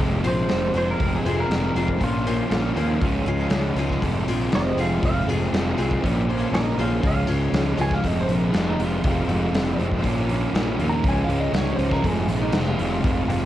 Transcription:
0.00 F1 F2 C3 F3 G#3 C4
0.24 A#1 F3 G#3 C4 F4 G#4 C5, open hi-hat
0.48 F1 F2 C3 F3 G#3, snare, open hi-hat
0.52 C4
0.74 F1 F2 C3 F3 G#3 C4 F4 G#4 C5, open hi-hat
0.78 C5
0.91 A#4
0.99 F1 C3 F3 G#3 C4, kick, open hi-hat
1.15 G#4
1.24 F1 F2 C3 F3 G#3 C4 F4 G#4 C5, open hi-hat
1.40 A#4
1.49 F1 C3 F3 G#3 C4, snare, open hi-hat
1.75 F1 F3 G#3 C4 F4 G#4 C5, open hi-hat
1.88 kick
2.00 A#1 A#2 F3 A#3 C#4 F4, kick, open hi-hat
2.24 F3 A#3 C#4 F4 C5, open hi-hat
2.50 A#1 A#2 F3 A#3 C#4, snare, open hi-hat
2.76 D#2 A#2 F3 A#3 C#4 F4 C5, open hi-hat
3.00 C#2 C#3 F3 G#3 C#4, kick, open hi-hat
3.25 C#2 C#3 F3 G#3 C#4 F4 G#4, open hi-hat
3.50 C#2 C#3 F3, snare, open hi-hat
3.55 G#3 C#4
3.75 C#2 G#3 C#4 F4 G#4, open hi-hat
3.80 F3
3.89 kick, snare
4.01 F1 F2 C3 F3 G#3 C4, kick, open hi-hat
4.27 A#1 F3 G#3 C4 F4 G#4, open hi-hat
4.51 F1 F2 C3 F3, snare, open hi-hat
4.55 G#3 C4 C5 D#5
4.76 F1 C3 F3 G#3 C4 F4 G#4, open hi-hat
4.81 F2 F5
5.02 F1 C3 F3 G#3 C4 F5, kick, open hi-hat
5.26 F1 F3 G#3 C4 F4 G#4, open hi-hat
5.31 F2 C3
5.52 F1 C3 F3 G#3 C4, snare, open hi-hat
5.77 C2 F3 G#3 C4 F4 G#4, open hi-hat
5.91 kick
6.03 A#1 A#2 F3 A#3 C#4, kick, open hi-hat
6.27 F3 A#3 C#4 F4 C5, open hi-hat
6.51 A#1 A#2 F3 A#3 C#4 A#4 D#5, snare, open hi-hat
6.76 A#1 A#2 F3 A#3 C#4 F4 C5, open hi-hat
6.81 G#4 F5
7.02 C#2 C#3 F3 G#3 C#4, kick, open hi-hat
7.07 F5
7.27 C#2 F3 G#3 C#4 F4 C#5, open hi-hat
7.32 C#3
7.52 C#2 C#3 F3 G#3, snare, open hi-hat
7.57 C#4
7.77 C#2 G#3 C#4 F4 C#5, open hi-hat
7.81 F3 G#5
7.91 F5, kick, snare
8.03 F1 F2 C3 F3 G#3 C4 D#5, kick, open hi-hat
8.20 C5
8.28 A#1 F3 G#3 C4 A#4, open hi-hat
8.44 G#4
8.51 F1 F2 C3 F3, snare, open hi-hat
8.56 G#3 C4 F4
8.69 D#4
8.79 F1 F2 C3 F3 G#3 C4 F4, open hi-hat
9.03 F1 C3 F3 G#3 C4, kick, open hi-hat
9.27 F1 C3 F3 G#3 C4, open hi-hat
9.32 F2
9.52 F1 C3 F3, snare, open hi-hat
9.56 G#3 C4
9.79 F1 F3 G#3 C4, open hi-hat
9.92 kick, snare
10.03 A#1 A#2 F3 A#3 C#4, kick, open hi-hat
10.28 F3 A#3 C#4, open hi-hat
10.53 A#1 A#2 F3 A#3 C#4, snare, open hi-hat
10.78 D#2 A#2 F3 A#3 C#4, open hi-hat
10.90 A#5
11.04 C#2 C#3 F3 G#3 C#4, kick, open hi-hat
11.09 G#5
11.24 C#2 C#4 F5
11.29 C#3 F3 G#3, open hi-hat
11.40 D#5
11.52 C#2 C#3 F3 G#3 C#4, snare, open hi-hat
11.58 C#5
11.75 C#2 C#4 C5, open hi-hat
11.80 F3 G#3
11.91 A#4, kick, snare
12.04 F1 F2 C3 F3 G#3 C4 G#4, kick, open hi-hat
12.26 A#1 C4 F4, open hi-hat
12.31 F3 G#3
12.41 D#4
12.52 F1 F2 C3 F3 G#3, snare, open hi-hat
12.57 C4 F4
12.79 F1 F2 C3 F3 G#3 C4, open hi-hat
13.03 F1 C3 F3 G#3 C4, kick, open hi-hat
13.27 F1 F2 C3 F3 G#3 C4, open hi-hat

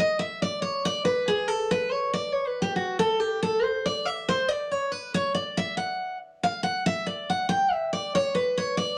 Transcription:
0.00 D#5
0.19 E5
0.42 D5
0.62 C#5
0.85 D5
1.05 B4
1.28 G#4
1.48 A4
1.71 B4
1.92 C#5
2.13 D5
2.33 C#5
2.47 B4
2.62 G4
2.76 F#4
2.99 A4
3.20 G4
3.43 A4
3.63 C5
3.86 D5
4.05 E5
4.29 C5
4.48 D5
4.71 C#5
4.92 B4
5.14 C#5
5.35 D5
5.57 E5
5.77 F#5
6.43 F5
6.63 F#5
6.86 E5
7.07 D5
7.30 F#5
7.49 G5
7.72 E5
7.93 D5
8.15 C#5
8.35 B4
8.57 C#5
8.77 D5

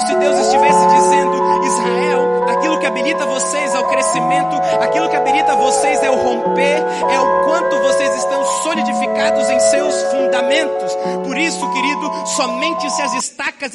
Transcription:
Already playing: A3 F#5
0.00 F#5
0.10 F#4 E5
0.27 C#5
0.40 A4 A5
0.55 C#5
0.68 F#3 C6
0.84 C6
0.98 F#4
1.13 C6
1.27 C6
1.41 B5
1.56 C6
1.70 A5
1.84 F#3 F#4 B4 A5
2.13 F#5
2.41 C#5 B5
2.57 C6
2.85 E5
2.98 C#5
3.14 C6
3.27 E5
3.43 C6
3.56 E5 F#5
3.60 C#5
3.72 B5
3.85 F#5 C6
3.90 E5
4.13 E3 E4 E5 F#5
4.29 F#5
4.43 E5
4.59 C#5
4.68 E5
4.72 A4 A5
4.87 B4
4.98 C#5 F#5
5.16 B4 C#5
5.26 C#5 G#5
5.45 B4
5.59 A4 C#5
5.74 C#5
5.84 B4 E5
6.02 A4 A5
6.17 F#4
6.32 E4
6.43 F#3 F#4 C#5 A5
6.47 B4
6.75 F#5
7.02 C#5 E5 B5
7.18 C6
7.47 E5
7.60 C#5
7.75 C6
7.89 E5
8.05 C6
8.18 C#5 E5 F#5
8.34 B5
8.48 C6
8.75 A3 C#5 F#5
9.05 A4 E5
9.34 C#5
9.48 F#5
9.76 F#4
9.91 C#5
10.05 F#5
10.19 F#4
10.34 A5
10.48 A4
10.62 C#5
10.75 F#5
11.04 F#3 F#4 A5
11.33 F#5
11.62 B5
11.77 C6
12.05 E5
12.35 C6
12.49 E5
12.64 C6
12.78 F#5
12.93 B5
13.06 C6

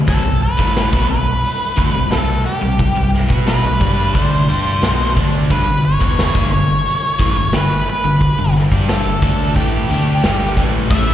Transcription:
0.07 B1 B2 F#3 A4, kick, closed hi-hat
0.24 B1 C3 G3
0.42 B4
0.58 A1 A2 E3 A3, kick
0.76 snare, closed hi-hat
0.92 B1 B2 F#3, kick
1.09 B1 C3 G3 B4
1.45 closed hi-hat
1.76 D2 D3 A3, kick
1.94 B1 C3 G3
2.11 B1 C3 G3 A4, snare, closed hi-hat
2.46 G4
2.61 B1 C3 G3
2.79 kick, closed hi-hat
2.96 B1 C3 G3
3.14 snare
3.29 B2 B3 F#4 B4, kick
3.47 B4, snare, closed hi-hat
3.64 B1 C3 G3
3.80 G2 G3 D4 G4, kick
4.14 D2 D3 A3 D4 C5, kick, closed hi-hat
4.48 G2 G3 D4 G4
4.81 B1 B2 F#3 B3, snare, closed hi-hat
5.16 D2 D3 A3 D4, kick
5.50 G1 G2 D3 B4, kick, closed hi-hat
5.67 G1 G2 D3
5.85 C#5
6.00 E1 E2 B2 E3, kick
6.18 snare, closed hi-hat
6.34 G1 G2 D3, kick
6.52 G1 G2 D3 C#5
6.86 closed hi-hat
7.19 A1 A2 E3, kick
7.36 G1 G2 D3
7.52 G1 G2 D3 B4, snare, closed hi-hat
7.90 B4
8.04 G1 G2 D3
8.21 kick, closed hi-hat
8.38 G1 G2 D3
8.56 snare
8.71 G2 G3 D4 G4, kick
8.89 A4, snare, closed hi-hat
9.05 G1 G2 D3
9.22 D2 D3 A3 D4, kick
9.56 A1 A2 E3 A3 G4, kick, closed hi-hat
9.90 D2 D3 A3 D4
10.23 G1 G2 D3 G3, snare, closed hi-hat
10.57 A1 A2 E3 A3, kick
10.90 A1 A2 E3 A3 B3 C#4 E4 A4 E5, kick, crash

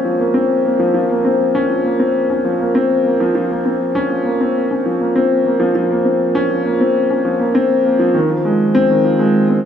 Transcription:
Already playing: F3 A#3 C4 C#4
0.05 F3
0.19 A#3
0.34 C4
0.65 A#3
0.80 F3
0.94 F3
1.09 A#3
1.25 C4
1.55 C#4
1.70 F3
1.84 A#3
2.00 C4
2.30 C#4
2.45 F3
2.60 A#3
2.75 C4
3.05 A#3
3.20 F3
3.35 F3
3.51 A#3
3.65 C4
3.95 C#4
4.10 F3
4.25 A#3
4.41 C4
4.71 C#4
4.86 F3
5.00 A#3
5.16 C4
5.46 A#3
5.60 F3
5.75 F3
5.91 A#3
6.05 C4
6.35 C#4
6.50 F3
6.65 A#3
6.80 C4
7.10 C#4
7.25 F3
7.40 A#3
7.55 C4
7.85 A#3
7.99 F3
8.14 D#3
8.30 F3
8.45 G#3
8.75 C4
8.90 D#3
9.04 F3
9.19 G#3
9.49 C4

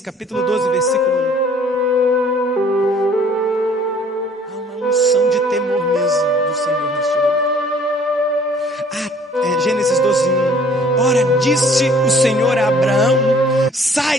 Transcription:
0.33 B4
0.87 C5
1.45 B4
2.56 G4
3.12 A4
4.81 B4
5.96 D5
9.33 C3 B4
9.90 C5
10.49 B4
11.62 C5

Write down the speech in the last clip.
capítulo 12, versículo 1. Há uma unção de temor mesmo do Senhor neste lugar. Ah, é, Gênesis 12, 1. Ora, disse o Senhor a Abraão: sai